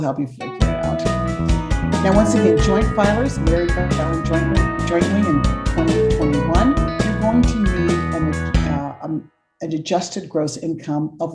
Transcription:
0.41 oud F#4
0.60 fingered electric bass E2, clean electric guitar E2 B3 E5, oud E4, kick, closed hi-hat
0.83 fingered electric bass D#2, clean electric guitar B3, closed hi-hat
1.05 fingered electric bass B1, clean electric guitar B3 D#5, snare, closed hi-hat
1.26 clean electric guitar E3 E5, snare, closed hi-hat
1.39 fingered electric bass E2
1.48 clean electric guitar B3, oud D#4, kick, snare, closed hi-hat
1.71 oud C#4, clean electric guitar G#4 B4, kick, closed hi-hat
1.82 fingered electric bass E2
1.92 clean electric guitar B2 G#4, oud D#4, snare, closed hi-hat
2.12 oud E4, kick, closed hi-hat
2.25 fingered electric bass G#2
2.36 clean electric guitar E2 B3 B4, oud A4, closed hi-hat
2.57 fingered electric bass C#2, clean electric guitar C#3 B3 D#5, oud G#4, kick, closed hi-hat
2.81 fingered electric bass B1, clean electric guitar C#4, kick, closed hi-hat
3.03 fingered electric bass G#1, clean electric guitar E4 C#5, snare, closed hi-hat
3.24 clean electric guitar E3 B4, closed hi-hat
3.36 fingered electric bass C#2
3.47 clean electric guitar A3, kick, closed hi-hat
3.56 clean electric guitar B3
3.69 clean electric guitar C#4 C#5, kick, closed hi-hat
3.79 fingered electric bass C#2
3.89 clean electric guitar G#2 D#5, snare, closed hi-hat
4.13 closed hi-hat
4.24 fingered electric bass C#2
4.33 clean electric guitar C#3 B3 C#5, oud E4, closed hi-hat
4.55 fingered electric bass B1, clean electric guitar B2 F#3 A3 D#4 F#4 D#5, oud D#4, kick, closed hi-hat
4.79 fingered electric bass A1, clean electric guitar D#4, snare, closed hi-hat
5.00 fingered electric bass F#2, clean electric guitar E4 C#5, snare, closed hi-hat
5.11 clean electric guitar F#4
5.21 clean electric guitar F#3 D#5, closed hi-hat
5.33 fingered electric bass B1
5.44 clean electric guitar A3, oud C#4, kick, closed hi-hat
5.66 clean electric guitar D#4 B4, kick, closed hi-hat
5.78 fingered electric bass B1, oud F#4
5.88 clean electric guitar B2 A4, oud A4, snare, closed hi-hat
6.10 clean electric guitar C#3, kick, closed hi-hat
6.22 fingered electric bass B1, oud C#5
6.32 clean electric guitar D#3 B4, oud B4, closed hi-hat
6.54 clean electric guitar E2 B3 D#5, fingered electric bass E2, oud E4, kick, closed hi-hat
6.77 fingered electric bass D#2, clean electric guitar A3, kick, closed hi-hat
6.88 clean electric guitar B3
6.99 fingered electric bass B1, clean electric guitar B3 C#5, snare, closed hi-hat
7.21 clean electric guitar E3 B4, closed hi-hat
7.33 fingered electric bass E2
7.43 clean electric guitar B3, kick, closed hi-hat
7.64 clean electric guitar A3 C#5, kick, closed hi-hat
7.76 fingered electric bass E2, clean electric guitar B3
7.87 clean electric guitar B2 D#5, snare, closed hi-hat
8.12 closed hi-hat
8.22 fingered electric bass E2
8.32 clean electric guitar E2 B3 C#5, closed hi-hat
8.54 clean electric guitar E2 E3 B3 D#4 E4 G#4, fingered electric bass E2, kick, crash

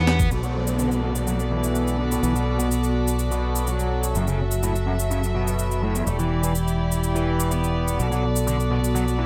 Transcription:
Already playing: fingered electric bass E2, string section E3 B3 D4 G4, distorted electric guitar B3
0.07 snare, closed hi-hat
0.20 kick, shaker
0.31 fingered electric bass B1, distorted electric guitar B2, string section B3 F#4 A4 D5, downlifter, shaker
0.43 distorted electric guitar F#3, shaker
0.67 shaker
0.79 distorted electric guitar D3, shaker
0.92 shaker
1.03 distorted electric guitar B2
1.15 shaker
1.27 distorted electric guitar F#3, shaker
1.40 shaker
1.51 distorted electric guitar E3
1.64 shaker
1.75 shaker
1.88 shaker
1.99 distorted electric guitar D3
2.11 distorted electric guitar A2, shaker
2.23 fingered electric bass B1, distorted electric guitar E3, shaker
2.35 distorted electric guitar B2, shaker
2.59 distorted electric guitar B2, shaker
2.71 shaker
2.84 shaker
3.08 shaker
3.19 shaker
3.31 distorted electric guitar B2, shaker
3.55 shaker
3.67 distorted electric guitar F#3, shaker
3.79 shaker
4.03 shaker
4.15 fingered electric bass F#1, distorted electric guitar F#2, string section F#3 E5, shaker
4.27 distorted electric guitar C#3, shaker
4.51 shaker
4.63 distorted electric guitar A2, shaker
4.76 shaker
4.87 distorted electric guitar F#2
4.99 shaker
5.11 distorted electric guitar C#3, shaker
5.24 shaker
5.35 distorted electric guitar B2
5.47 shaker
5.59 shaker
5.71 shaker
5.83 distorted electric guitar A2
5.95 distorted electric guitar E2, shaker
6.07 fingered electric bass E1, string section E3 E4 G4 D5, distorted electric guitar A3, shaker
6.19 distorted electric guitar E3, shaker
6.43 distorted electric guitar E3, shaker
6.55 shaker
6.68 shaker
6.92 shaker
7.03 shaker
7.16 distorted electric guitar E3, shaker
7.40 shaker
7.51 distorted electric guitar B3, shaker
7.64 shaker
7.88 shaker
7.99 fingered electric bass B1, distorted electric guitar B2, string section B3 F#4 A4, shaker
8.12 distorted electric guitar F#3, shaker
8.36 shaker
8.47 distorted electric guitar D3, shaker
8.60 shaker
8.71 distorted electric guitar B2
8.84 shaker
8.95 distorted electric guitar F#3, shaker
9.08 shaker
9.19 distorted electric guitar E3

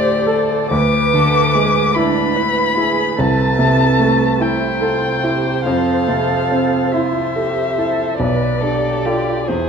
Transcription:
Already playing: grand piano D2 A2 A3 A4 C5, cello G4, violin C5 D5
0.27 grand piano A4, cello A4
0.71 grand piano D2, cello B4, violin B4 D6
1.14 grand piano D3, violin A4
1.55 grand piano G#3, violin G#4
1.95 cello D4, grand piano E4, violin B4 B5
2.36 cello E4, grand piano B4
2.77 grand piano E4, cello G#4
3.19 grand piano C2, cello A4, violin A5
3.59 grand piano C3
3.99 grand piano A3
4.40 cello E4, grand piano E4, violin C5 G5
4.81 cello F4, grand piano A4
5.24 grand piano E4, cello G4
5.65 grand piano F2, cello A4, violin F5
6.08 grand piano C3
6.52 grand piano C4
6.92 grand piano E4, cello F4, violin C5 E5
7.36 cello G4, grand piano A4
7.78 grand piano E4, cello A4
8.19 grand piano B1, violin B4 D5, cello B4
8.61 grand piano D4, cello G4, violin A4
9.05 grand piano F4 A4, cello F4, violin G4
9.47 grand piano E2, cello E4, violin G#4 C5

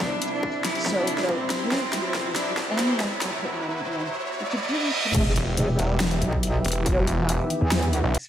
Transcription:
Already playing: supersaw synth C2 C3 E4, riser
0.00 cello D4, kick, snare
0.22 closed hi-hat
0.33 cello D4
0.43 kick
0.64 cello E4, snare, closed hi-hat
0.75 closed hi-hat
0.86 kick, snare
0.97 cello D4
1.07 closed hi-hat
1.18 snare
1.29 cello C4, kick
1.50 snare, closed hi-hat
1.72 supersaw synth F#3, cello C4, kick, snare
1.93 snare, closed hi-hat
2.04 cello C4
2.14 kick, snare
2.36 cello D4, snare, closed hi-hat
2.57 kick, snare
2.68 cello C4
2.79 snare, closed hi-hat
3.00 cello B3, kick, snare
3.22 snare, closed hi-hat
4.29 reverse cymbal
4.93 high tom
5.04 mid tom
5.14 wobble bass E1, supersaw synth E3 B3 G4 E5, kick, closed hi-hat, crash, impact
5.36 detuned saw bass E1, closed hi-hat
5.57 wobble bass E1, closed hi-hat
5.79 detuned saw bass E1, closed hi-hat
6.00 snare, closed hi-hat
6.11 closed hi-hat
6.22 wobble bass B1, closed hi-hat
6.33 kick
6.43 closed hi-hat
6.64 detuned saw bass E1, closed hi-hat
6.68 closed hi-hat
6.72 closed hi-hat
6.86 kick, closed hi-hat
6.97 detuned saw bass E1
7.07 closed hi-hat
7.29 closed hi-hat
7.50 closed hi-hat
7.61 wobble bass E2
7.72 snare, closed hi-hat
7.83 closed hi-hat
7.93 closed hi-hat
8.04 detuned saw bass B1
8.14 closed hi-hat

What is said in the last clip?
rate. So the rule here is we only want to put money in that you really pretty much forget about you know you're not going to need it in the next